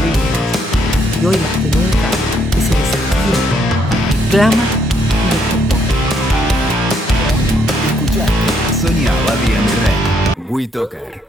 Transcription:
Already playing: picked electric bass D2, distorted electric guitar D3 A3 D4
0.13 picked electric bass C2, distorted electric guitar C3 G3 C4, kick, ride
0.32 picked electric bass A#1, distorted electric guitar A#2 F3 A#3, ride
0.53 muted distorted electric guitar stroke, snare, ride
0.72 picked electric bass D1, distorted electric guitar D2 A2 D3, kick, ride
0.93 picked electric bass D1, distorted electric guitar D2 A2, kick, ride
1.12 picked electric bass D1, distorted electric guitar D2 A2, ride
1.32 picked electric bass D1, distorted electric guitar D2 A2 D3, snare, ride
1.52 picked electric bass D1, distorted electric guitar D2 A2, ride
1.72 picked electric bass D1, distorted electric guitar D2 A2, kick, ride
1.92 picked electric bass A1, distorted electric guitar A2 E3 A3, kick, ride
2.11 picked electric bass D1, distorted electric guitar D2 A2 D3, snare, ride
2.32 picked electric bass D1, distorted electric guitar D2 A2, ride
2.52 picked electric bass D1, distorted electric guitar D2 A2, kick, ride
2.72 picked electric bass C2, distorted electric guitar C3 G3 C4, kick, ride
2.92 snare, ride
3.11 picked electric bass D2, distorted electric guitar D3 A3 D4, kick, ride
3.31 picked electric bass C2, distorted electric guitar C3 G3 C4, snare
3.51 picked electric bass A#1, distorted electric guitar A#2 F3 A#3, high tom
3.71 muted distorted electric guitar stroke, muted picked electric bass stroke, mid tom
3.91 picked electric bass D1, distorted electric guitar D2 A2 D3, floor tom
4.11 picked electric bass D1, distorted electric guitar D2 A2, kick, ride
4.31 picked electric bass D1, distorted electric guitar D2 A2, ride
4.50 picked electric bass D1, distorted electric guitar D2 A2 D3, snare, ride
4.70 picked electric bass D1, distorted electric guitar D2 A2, ride
4.90 picked electric bass D1, distorted electric guitar D2 A2, kick, ride
5.10 picked electric bass A1, distorted electric guitar A2 E3 A3, kick, ride
5.28 picked electric bass D1, distorted electric guitar D2 A2 D3, snare, ride
5.50 picked electric bass D1, distorted electric guitar D2 A2, ride
5.70 picked electric bass D1, distorted electric guitar D2 A2, kick, ride
5.89 picked electric bass C2, distorted electric guitar C3 G3 C4, kick, ride
6.11 snare, ride
6.30 picked electric bass D2, distorted electric guitar D3 A3 D4, kick, ride
6.50 picked electric bass C2, distorted electric guitar C3 G3 C4, kick, ride
6.69 picked electric bass A#1, distorted electric guitar A#2 F3 A#3, ride
6.89 muted distorted electric guitar stroke, snare, ride
7.08 picked electric bass D1, distorted electric guitar D2 A2 D3, kick, ride
7.29 picked electric bass D1, distorted electric guitar D2 A2, kick, ride
7.48 picked electric bass D1, distorted electric guitar D2 A2, ride
7.68 picked electric bass D1, distorted electric guitar D2 A2 D3, snare, ride
7.88 picked electric bass D1, distorted electric guitar D2 A2, ride
8.08 picked electric bass D1, distorted electric guitar D2 A2, kick, ride
8.27 picked electric bass A1, distorted electric guitar A2 E3 A3, kick, ride
8.46 picked electric bass D1, distorted electric guitar D2 A2 D3, snare, ride
8.65 picked electric bass D1, distorted electric guitar D2 A2, ride
8.86 picked electric bass D1, distorted electric guitar D2 A2, kick, ride
9.06 picked electric bass C2, distorted electric guitar C3 G3 C4, kick, ride
9.27 snare, ride
9.46 picked electric bass A#1, distorted electric guitar A#2 F3 A#3, kick, ride
9.67 snare
9.86 picked electric bass G1, distorted electric guitar G2 D3 G3, kick
10.05 mid tom
10.26 floor tom

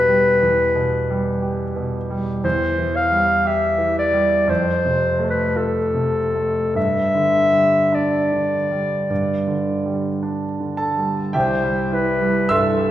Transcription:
Already playing: grand piano E2 B2 G3 G4, clarinet B4
0.09 grand piano G3
0.43 grand piano E2
0.75 grand piano B2
1.10 grand piano G3
1.42 grand piano G4
1.76 grand piano B2
2.10 grand piano G3
2.44 grand piano E2, clarinet C5
2.78 grand piano E3
2.96 clarinet F5
3.11 grand piano G3
3.45 grand piano G4, clarinet E5
3.78 grand piano E3
3.99 clarinet D5
4.13 grand piano G3
4.47 grand piano F2, clarinet C5
4.85 grand piano C3
5.19 grand piano A3
5.30 clarinet B4
5.56 grand piano F4, clarinet A4
5.94 grand piano C3
6.35 grand piano A3
6.75 grand piano G2, clarinet E5
7.15 grand piano D3
7.53 grand piano G3
7.92 grand piano D4, clarinet D5
8.32 grand piano D3
8.71 grand piano G3
9.10 grand piano G2
9.47 grand piano D3
9.85 grand piano G3
10.23 grand piano D4
10.60 grand piano D3
10.77 grand piano A4 A5
10.98 grand piano G3
11.33 grand piano C2 G4 E5 G5, clarinet C5
11.63 grand piano G3
11.92 grand piano E4, clarinet B4
12.21 grand piano G3
12.49 grand piano G2 E5 C6 E6, clarinet A4
12.78 grand piano G3

